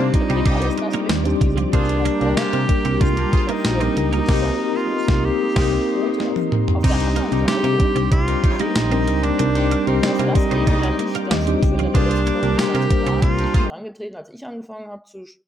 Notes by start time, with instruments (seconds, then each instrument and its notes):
Already playing: tine electric piano G3 C4 D4 D#4 G4, horn section A#3 D4 F4, clean electric guitar A#3, tenor saxophone C4, analog synth pad C5 D5 D6
0.13 tine electric piano G3 C4 D#4 F4 D5, tenor saxophone D#4, muted clean electric guitar stroke, kick, closed hi-hat
0.30 fm bass C2, horn section G3 D#4 G4, clean electric guitar C4, closed hi-hat
0.45 fm bass C2, horn section G3 D#4 G4, clean electric guitar D4, kick, closed hi-hat
0.62 closed hi-hat
0.78 muted clean electric guitar stroke, closed hi-hat
0.93 clean electric guitar A#3, closed hi-hat
1.09 fm bass D#2, clean electric guitar G3, snare, closed hi-hat, tambourine
1.25 tine electric piano G3 C4 D4 D#4 G4, closed hi-hat
1.41 fm bass C#2, muted clean electric guitar stroke, kick, closed hi-hat
1.57 clean electric guitar F3, closed hi-hat
1.73 fm bass C2, tine electric piano G3 A#3 D4 G4 A#4, clean electric guitar C4, tenor saxophone D4, horn section F4 G#4 C5, analog synth pad A#4 G5 D6, kick, closed hi-hat
1.89 closed hi-hat
2.05 clean electric guitar A#3, closed hi-hat
2.21 fm bass C2, tine electric piano G3 A#3 D4 G4 A#4, horn section D4 G4 A#4, muted clean electric guitar stroke, closed hi-hat
2.37 fm bass C3, horn section G#3 F4 C5, tenor saxophone G4, snare, closed hi-hat, tambourine
2.53 fm bass C3, clean electric guitar A#3, closed hi-hat
2.69 tine electric piano G3 A#3 D4 G4 A#4, muted clean electric guitar stroke, kick, closed hi-hat
2.85 fm bass C2, clean electric guitar C4, closed hi-hat
3.01 fm bass C2, clean electric guitar D4, tenor saxophone F4, kick, closed hi-hat
3.17 horn section D4 G4 A#4, closed hi-hat
3.33 horn section F4 G#4 C5, muted clean electric guitar stroke, kick, closed hi-hat
3.49 clean electric guitar A#3, tenor saxophone D#4, closed hi-hat
3.65 fm bass A#1, snare, closed hi-hat, tambourine
3.80 tine electric piano G3 A#3 D4 G4 A#4, clean electric guitar C4, closed hi-hat
3.97 fm bass C#2, muted clean electric guitar stroke, closed hi-hat
4.13 clean electric guitar A#3, tenor saxophone D#4, closed hi-hat
4.28 fm bass C2, tine electric piano A#3 C4 D#4 G4 A#4, horn section D#4 G4 C5, analog synth pad D#5 C6, kick, snare, crash
4.77 tenor saxophone F4
5.08 fm bass C2, tine electric piano A#3 C4 D#4 G4 A#4, kick, snare
5.25 tenor saxophone G4
5.56 fm bass C2, tine electric piano A#3 C4 D#4 G4 A#4, horn section C4 D#4 G4, kick, snare, crash
6.20 snare
6.36 high tom
6.52 mid tom
6.68 floor tom
6.83 fm bass C2, tine electric piano G3 C4 D4 D#4 G4, clean electric guitar C4, horn section D#4 G4 C5, tenor saxophone D#4, analog synth pad C5 G5 D6, kick, closed hi-hat, crash
7.00 closed hi-hat
7.16 clean electric guitar A#3, closed hi-hat
7.31 fm bass C2, tine electric piano G3 C4 D4 D#4 G4, horn section D#4 G4 A#4, muted clean electric guitar stroke, closed hi-hat
7.48 fm bass C3, horn section D#4 G4 C5, tenor saxophone G4, snare, closed hi-hat, tambourine
7.64 fm bass C3, clean electric guitar A#3, closed hi-hat
7.79 tine electric piano G3 C4 D4 D#4 G4, muted clean electric guitar stroke, kick, closed hi-hat
7.96 fm bass C2, clean electric guitar C4, closed hi-hat
8.12 fm bass C2, clean electric guitar D4, tenor saxophone F4, kick, closed hi-hat
8.28 horn section D#4 G4 A#4, closed hi-hat
8.44 horn section D#4 G4 C5, muted clean electric guitar stroke, kick, closed hi-hat
8.60 clean electric guitar A#3, tenor saxophone D#4, closed hi-hat
8.76 fm bass A#1, snare, closed hi-hat, tambourine
8.91 tine electric piano G3 C4 D4 D#4 A#4, clean electric guitar C4, closed hi-hat
9.07 fm bass C#2, muted clean electric guitar stroke, closed hi-hat
9.23 clean electric guitar A#3, tenor saxophone D4, closed hi-hat
9.39 fm bass C2, tine electric piano G3 C4 D4 D#4 A#4, clean electric guitar C4, closed hi-hat
9.55 horn section D#4 G4 C5, closed hi-hat
9.71 clean electric guitar A#3, closed hi-hat
9.87 fm bass C2, tine electric piano G3 C4 D4 D#4 G4, tenor saxophone C4, horn section D#4 G4 A#4, muted clean electric guitar stroke, closed hi-hat
10.03 fm bass C3, horn section G3 D#4 G4, snare, closed hi-hat, tambourine
10.19 fm bass C3, clean electric guitar A#3, horn section A#3 D4 F4, closed hi-hat
10.35 tine electric piano G3 C4 D#4 G4 D5, tenor saxophone D#4, muted clean electric guitar stroke, kick, closed hi-hat
10.51 fm bass C2, horn section G3 D#4 G4, clean electric guitar C4, closed hi-hat
10.67 fm bass C2, horn section G3 D#4 G4, clean electric guitar D4, kick, closed hi-hat
10.83 closed hi-hat
10.99 muted clean electric guitar stroke, closed hi-hat
11.15 clean electric guitar A#3, closed hi-hat
11.31 fm bass D#2, clean electric guitar G3, tine electric piano D#5, snare, closed hi-hat, tambourine
11.46 tine electric piano G3 C4 D4 D#4 G4, closed hi-hat
11.63 fm bass C#2, muted clean electric guitar stroke, kick, closed hi-hat
11.79 clean electric guitar F3, closed hi-hat
11.94 fm bass C2, tine electric piano G3 A#3 D4 G4 A#4, clean electric guitar C4, tenor saxophone D4, horn section F4 G#4 C5, analog synth pad A#4 G5, kick, closed hi-hat
12.11 closed hi-hat
12.27 clean electric guitar A#3, closed hi-hat
12.42 fm bass C2, tine electric piano G3 A#3 D4 G4 A#4, horn section D4 G4 A#4, muted clean electric guitar stroke, closed hi-hat
12.58 fm bass C3, horn section G#3 F4 C5, tenor saxophone G4, snare, closed hi-hat, tambourine
12.75 fm bass C3, clean electric guitar A#3, closed hi-hat
12.90 tine electric piano G3 A#3 D4 G4 C5, muted clean electric guitar stroke, kick, closed hi-hat
13.06 fm bass C2, clean electric guitar C4, closed hi-hat
13.22 fm bass C2, clean electric guitar D4, tenor saxophone F4, kick, closed hi-hat
13.38 horn section D4 G4 A#4, closed hi-hat
13.54 horn section F4 G#4 C5, muted clean electric guitar stroke, kick, closed hi-hat